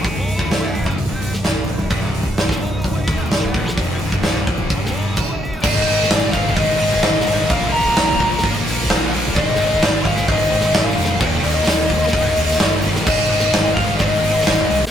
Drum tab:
CC |----------------|----------------|------------x---|x---------------|
HH |o-o-o-o-o-o-o-o-|o-o-o-o-o-o-o-o-|o-o-o-o-o-o-----|--o-o-o-o-o-o-o-|
SD |----o-------o---|----oo------o---|----oo----------|----o-------o---|
BD |o--o---o--------|o----o--o-o---o-|o--o--o-o---o---|o-----o-o-------|

CC |----------------|----------------|----------------|x---------------|
HH |o-o-o-o-o-o-o-o-|o-o-o-o-o-o-o-o-|o-o-o-o-o-o-o-o-|--o-o-o-o-o-o-o-|
SD |----o-------o---|----o-------o---|----o-------o---|----o-------o---|
BD |o-----o-o-------|o-----o-o-------|o-----o-o-------|o-----o-o-------|